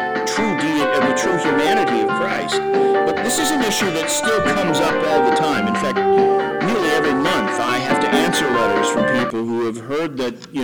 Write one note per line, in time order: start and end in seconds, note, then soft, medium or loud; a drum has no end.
0.00 0.31 D2 loud
0.00 0.58 A3 medium
0.00 0.58 C4 medium
0.00 0.58 F#4 medium
0.00 0.36 A4 medium
0.15 high bongo medium
0.15 high timbale medium
0.15 low timbale medium
0.15 maracas medium
0.36 0.97 A1 medium
0.36 0.79 D4 medium
0.36 high bongo soft
0.36 high timbale medium
0.36 maracas soft
0.58 muted steel-string acoustic guitar stroke medium
0.58 high bongo medium
0.58 high timbale medium
0.58 maracas medium
0.80 1.01 F#4 medium
0.80 1.20 C5 loud
0.80 maracas medium
1.01 2.03 G1 medium
1.01 1.22 D3 medium
1.01 1.23 A3 medium
1.01 1.23 C4 medium
1.01 1.43 D4 medium
1.01 1.22 F#4 medium
1.01 high bongo medium
1.01 low bongo medium
1.01 high timbale medium
1.01 low timbale medium
1.01 maracas medium
1.23 1.45 A3 medium
1.23 1.44 C4 medium
1.23 1.44 F#4 medium
1.23 1.47 A4 medium
1.23 high bongo soft
1.23 high timbale medium
1.23 maracas soft
1.44 1.66 D3 medium
1.44 1.66 F3 medium
1.44 1.66 A#3 medium
1.44 1.66 D4 medium
1.44 1.65 D4 medium
1.44 1.65 G4 medium
1.44 1.68 A#4 medium
1.44 high bongo medium
1.44 high timbale medium
1.44 maracas medium
1.66 2.30 F3 medium
1.66 2.31 A#3 medium
1.66 2.31 D4 medium
1.66 2.08 G4 medium
1.66 2.30 G4 medium
1.66 2.09 G4 medium
1.87 high bongo medium
1.87 high timbale loud
1.87 low timbale medium
1.87 maracas medium
2.09 2.70 D2 loud
2.09 2.51 F4 medium
2.09 maracas soft
2.31 muted steel-string acoustic guitar stroke medium
2.31 high bongo medium
2.31 high timbale medium
2.31 maracas medium
2.52 2.94 G4 medium
2.52 high timbale medium
2.52 maracas medium
2.73 3.75 D2 medium
2.73 2.94 F3 medium
2.73 2.94 A#3 medium
2.73 2.94 D4 medium
2.73 2.93 G4 medium
2.73 high bongo medium
2.73 low bongo medium
2.73 low timbale medium
2.73 maracas medium
2.94 3.15 F3 medium
2.94 3.16 A#3 medium
2.94 3.16 D4 medium
2.94 3.15 G4 medium
2.94 3.37 D5 medium
2.94 high timbale medium
2.94 maracas soft
3.15 3.37 D3 medium
3.15 3.37 A3 medium
3.15 3.37 C4 medium
3.15 3.36 F#4 medium
3.15 high bongo medium
3.15 high timbale medium
3.15 maracas medium
3.37 4.02 A3 medium
3.37 4.02 C4 medium
3.37 4.01 F#4 medium
3.37 3.80 A4 medium
3.37 high bongo soft
3.37 maracas medium
3.59 high bongo medium
3.59 high timbale medium
3.59 low timbale medium
3.59 maracas medium
3.80 4.41 A1 medium
3.80 4.22 D4 medium
3.80 high bongo soft
3.80 high timbale medium
3.80 maracas soft
4.02 muted steel-string acoustic guitar stroke medium
4.02 high bongo medium
4.02 high timbale medium
4.02 maracas medium
4.23 4.45 F#4 medium
4.23 4.69 D5 loud
4.44 5.47 G1 medium
4.44 4.66 D3 medium
4.44 4.67 A3 medium
4.44 4.67 C4 medium
4.44 4.87 D4 medium
4.44 4.65 F#4 medium
4.44 high bongo medium
4.44 low bongo medium
4.44 high timbale medium
4.44 low timbale medium
4.44 maracas medium
4.66 4.89 A3 medium
4.66 4.88 C4 medium
4.66 4.87 F#4 medium
4.66 4.91 A#4 loud
4.66 high bongo soft
4.66 maracas soft
4.88 5.09 D3 medium
4.88 5.10 F3 medium
4.88 5.10 A#3 medium
4.88 5.09 D4 medium
4.88 5.10 D4 medium
4.88 5.09 G4 medium
4.88 5.10 C5 medium
4.88 high bongo medium
4.88 high timbale medium
4.88 maracas medium
5.10 5.73 F3 medium
5.10 5.73 A#3 medium
5.10 5.74 D4 medium
5.10 5.52 G4 medium
5.10 5.74 G4 medium
5.10 5.51 A#4 medium
5.31 high bongo medium
5.31 high timbale loud
5.31 low timbale medium
5.31 maracas medium
5.53 6.14 G2 medium
5.53 5.95 F4 medium
5.53 maracas soft
5.74 muted steel-string acoustic guitar stroke medium
5.74 high bongo medium
5.74 high timbale medium
5.74 maracas medium
5.96 6.38 G4 medium
5.96 high timbale medium
5.96 maracas medium
6.17 7.19 D2 loud
6.17 6.38 F3 medium
6.17 6.39 A#3 medium
6.17 6.39 D4 medium
6.17 6.38 G4 medium
6.17 high bongo medium
6.17 low bongo medium
6.17 low timbale medium
6.17 maracas medium
6.29 6.42 D5 medium
6.39 6.60 F3 medium
6.39 6.61 A#3 medium
6.39 6.60 D4 medium
6.39 6.60 G4 medium
6.39 6.52 A#4 medium
6.39 6.81 D5 medium
6.39 high timbale medium
6.39 maracas soft
6.51 6.61 G4 medium
6.60 6.81 D3 medium
6.60 6.82 A3 medium
6.60 6.82 C4 medium
6.60 6.80 F#4 medium
6.60 7.87 F#4 medium
6.60 high bongo medium
6.60 high timbale medium
6.60 maracas medium
6.82 7.46 A3 medium
6.82 7.46 C4 medium
6.82 7.46 F#4 medium
6.82 7.24 A4 medium
6.82 high bongo soft
7.04 high bongo medium
7.04 high timbale medium
7.04 low timbale medium
7.04 maracas medium
7.25 7.86 A1 medium
7.25 7.67 D4 medium
7.25 high bongo soft
7.25 high timbale loud
7.25 maracas soft
7.47 muted steel-string acoustic guitar stroke medium
7.47 high bongo medium
7.47 high timbale medium
7.47 maracas medium
7.68 7.89 F#4 medium
7.68 maracas medium
7.89 8.91 G1 medium
7.89 8.10 D3 medium
7.89 8.11 A3 medium
7.89 8.11 C4 medium
7.89 8.31 D4 medium
7.89 8.11 F#4 medium
7.89 8.10 A4 medium
7.89 high bongo medium
7.89 low bongo medium
7.89 high timbale medium
7.89 maracas medium
8.12 8.33 A3 medium
8.12 8.33 C4 medium
8.12 8.32 F#4 medium
8.12 8.56 G4 medium
8.12 high bongo soft
8.12 low timbale loud
8.12 maracas soft
8.33 8.75 D3 medium
8.33 8.75 F3 medium
8.33 8.76 A#3 medium
8.33 8.54 D4 medium
8.33 8.76 D4 medium
8.33 8.76 G4 medium
8.33 high bongo medium
8.33 high timbale medium
8.33 maracas medium
8.54 8.96 F4 medium
8.54 8.97 A#4 loud
8.76 9.17 D3 medium
8.76 9.17 F3 medium
8.76 9.18 A#3 medium
8.76 9.18 D4 medium
8.76 9.18 G4 medium
8.76 high bongo medium
8.76 high timbale medium
8.76 low timbale medium
8.76 maracas medium
8.97 9.30 D2 loud
8.97 9.21 C5 loud
8.97 9.30 D5 medium
8.97 maracas soft
9.18 9.30 D5 loud
9.18 muted steel-string acoustic guitar stroke medium
9.18 high bongo medium
9.18 high timbale medium
9.18 maracas medium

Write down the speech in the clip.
true deity, uh, the true humanity of Christ. But this is an issue that still comes up all the time. In fact, nearly every month I have to answer letters from people who have heard that, you